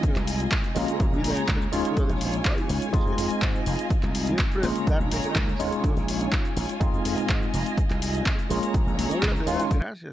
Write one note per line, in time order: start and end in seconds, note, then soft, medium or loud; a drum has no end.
0.00 0.71 G#3 medium
0.00 0.71 C4 medium
0.00 0.71 D#4 medium
0.00 0.72 F4 loud
0.00 0.74 F4 medium
0.00 0.74 D#5 medium
0.00 0.74 G#5 medium
0.00 muted slap bass stroke soft
0.00 kick loud
0.00 closed hi-hat medium
0.00 shaker soft
0.16 0.46 C2 medium
0.16 clap soft
0.16 closed hi-hat soft
0.16 shaker soft
0.27 open hi-hat loud
0.27 shaker medium
0.40 closed hi-hat medium
0.40 shaker soft
0.52 kick loud
0.52 clap loud
0.52 closed hi-hat medium
0.52 shaker soft
0.64 closed hi-hat soft
0.64 shaker soft
0.75 0.84 A#1 loud
0.75 1.67 G#3 medium
0.75 1.68 A#3 medium
0.75 1.68 C#4 medium
0.75 1.68 F4 medium
0.75 1.72 G#4 medium
0.75 2.91 C#5 medium
0.75 1.72 A#5 medium
0.75 open hi-hat loud
0.75 shaker medium
0.88 closed hi-hat medium
0.88 shaker soft
1.00 1.09 A#1 loud
1.00 kick loud
1.00 closed hi-hat medium
1.00 shaker soft
1.13 1.21 A#1 loud
1.13 shaker soft
1.24 1.33 A#1 medium
1.24 open hi-hat loud
1.24 shaker medium
1.37 closed hi-hat medium
1.37 shaker soft
1.48 1.65 C#2 loud
1.48 kick loud
1.48 clap loud
1.48 closed hi-hat medium
1.48 shaker soft
1.62 shaker soft
1.72 1.81 D#2 medium
1.72 2.88 G#3 loud
1.72 2.89 C#4 medium
1.72 2.89 D#4 medium
1.72 2.92 F4 medium
1.72 2.89 F4 loud
1.72 4.60 G#5 medium
1.72 open hi-hat loud
1.72 shaker medium
1.85 closed hi-hat medium
1.85 shaker soft
1.97 kick loud
1.97 closed hi-hat medium
1.97 shaker soft
2.09 2.39 A#1 medium
2.09 closed hi-hat soft
2.09 shaker soft
2.21 open hi-hat loud
2.21 shaker medium
2.34 closed hi-hat medium
2.34 shaker soft
2.45 kick loud
2.45 clap loud
2.45 closed hi-hat medium
2.45 shaker soft
2.58 closed hi-hat soft
2.58 shaker soft
2.69 2.78 C#2 loud
2.69 open hi-hat loud
2.69 shaker medium
2.82 closed hi-hat medium
2.82 shaker soft
2.92 3.02 F2 loud
2.92 4.58 G#3 loud
2.92 4.58 C4 medium
2.92 4.58 D#4 medium
2.92 4.61 F4 medium
2.92 4.59 F4 loud
2.92 4.61 D#5 medium
2.92 kick loud
2.92 closed hi-hat medium
2.92 shaker soft
3.06 3.14 F2 loud
3.06 shaker soft
3.18 3.26 F2 medium
3.18 open hi-hat loud
3.18 shaker medium
3.30 muted slap bass stroke soft
3.30 closed hi-hat medium
3.30 shaker soft
3.42 3.59 G#2 loud
3.42 kick loud
3.42 clap loud
3.42 closed hi-hat medium
3.42 shaker soft
3.55 shaker soft
3.66 3.75 F1 medium
3.66 open hi-hat loud
3.66 shaker medium
3.79 closed hi-hat medium
3.79 shaker soft
3.90 muted slap bass stroke soft
3.90 kick loud
3.90 closed hi-hat medium
3.90 shaker soft
4.03 4.33 C2 medium
4.03 clap soft
4.03 closed hi-hat soft
4.03 shaker soft
4.15 open hi-hat loud
4.15 shaker medium
4.27 closed hi-hat medium
4.27 shaker soft
4.39 kick loud
4.39 clap loud
4.39 closed hi-hat medium
4.39 shaker soft
4.52 closed hi-hat soft
4.52 shaker soft
4.62 4.72 A#1 loud
4.62 5.55 G#3 medium
4.62 5.55 A#3 medium
4.62 5.55 C#4 medium
4.62 5.55 F4 medium
4.62 5.59 G#4 medium
4.62 6.78 C#5 medium
4.62 5.59 A#5 medium
4.62 open hi-hat loud
4.62 shaker medium
4.76 closed hi-hat medium
4.76 shaker soft
4.87 4.96 A#1 loud
4.87 kick loud
4.87 closed hi-hat medium
4.87 shaker soft
5.00 5.08 A#1 loud
5.00 shaker soft
5.12 5.20 A#1 medium
5.12 open hi-hat loud
5.12 shaker medium
5.24 closed hi-hat soft
5.24 shaker soft
5.35 5.52 C#2 loud
5.35 kick loud
5.35 clap loud
5.35 closed hi-hat medium
5.35 shaker soft
5.49 shaker soft
5.59 5.68 D#2 medium
5.59 6.76 G#3 medium
5.59 6.76 C#4 medium
5.59 6.76 D#4 medium
5.59 8.47 F4 medium
5.59 6.77 F4 loud
5.59 8.47 G#5 medium
5.59 open hi-hat loud
5.59 shaker medium
5.73 closed hi-hat medium
5.73 shaker soft
5.84 kick loud
5.84 closed hi-hat medium
5.84 shaker soft
5.97 6.26 A#1 medium
5.97 closed hi-hat soft
5.97 shaker soft
6.08 open hi-hat loud
6.08 shaker medium
6.21 closed hi-hat medium
6.21 shaker soft
6.32 kick loud
6.32 clap loud
6.32 closed hi-hat medium
6.32 shaker soft
6.45 closed hi-hat soft
6.45 shaker soft
6.57 6.65 A#1 loud
6.57 open hi-hat loud
6.57 shaker medium
6.69 closed hi-hat medium
6.69 shaker soft
6.80 6.89 F2 loud
6.80 8.45 G#3 medium
6.80 8.45 C4 medium
6.80 8.46 D#4 medium
6.80 8.46 F4 loud
6.80 8.48 D#5 medium
6.80 kick loud
6.80 closed hi-hat medium
6.80 shaker soft
6.93 7.01 F2 loud
6.93 shaker soft
7.05 7.14 F2 medium
7.05 open hi-hat loud
7.05 shaker medium
7.18 muted slap bass stroke soft
7.18 closed hi-hat soft
7.18 shaker soft
7.29 7.46 G#2 loud
7.29 kick loud
7.29 clap loud
7.29 closed hi-hat medium
7.29 shaker soft
7.43 shaker soft
7.54 7.62 F1 medium
7.54 open hi-hat loud
7.54 shaker medium
7.66 closed hi-hat medium
7.66 shaker soft
7.77 muted slap bass stroke soft
7.77 kick loud
7.77 closed hi-hat medium
7.77 shaker soft
7.90 8.20 C2 medium
7.90 clap soft
7.90 closed hi-hat soft
7.90 shaker soft
8.02 open hi-hat loud
8.02 shaker medium
8.15 closed hi-hat medium
8.15 shaker soft
8.26 kick loud
8.26 clap loud
8.26 closed hi-hat medium
8.26 shaker soft
8.39 closed hi-hat soft
8.39 shaker soft
8.49 8.59 A#1 loud
8.49 9.42 G#3 medium
8.49 9.42 A#3 medium
8.49 9.42 C#4 medium
8.49 9.43 F4 medium
8.49 9.46 G#4 medium
8.49 9.45 C#5 medium
8.49 9.46 A#5 medium
8.49 open hi-hat loud
8.49 shaker medium
8.63 closed hi-hat medium
8.63 shaker soft
8.74 8.83 A#1 loud
8.74 kick loud
8.74 closed hi-hat medium
8.74 shaker soft
8.87 8.95 A#1 loud
8.87 shaker soft
8.98 9.07 A#1 medium
8.98 open hi-hat loud
8.98 shaker medium
9.11 muted slap bass stroke soft
9.11 closed hi-hat medium
9.11 shaker soft
9.23 9.39 C#2 loud
9.23 kick loud
9.23 clap loud
9.23 closed hi-hat medium
9.23 shaker soft
9.36 shaker soft
9.46 9.55 D#2 medium
9.46 9.82 G#3 medium
9.46 9.82 C#4 medium
9.46 9.82 D#4 medium
9.46 9.82 F4 medium
9.46 9.82 F4 loud
9.46 9.82 C#5 medium
9.46 9.82 G#5 medium
9.46 open hi-hat loud
9.46 shaker medium
9.60 closed hi-hat medium
9.60 shaker soft
9.71 kick loud
9.71 closed hi-hat medium
9.71 shaker soft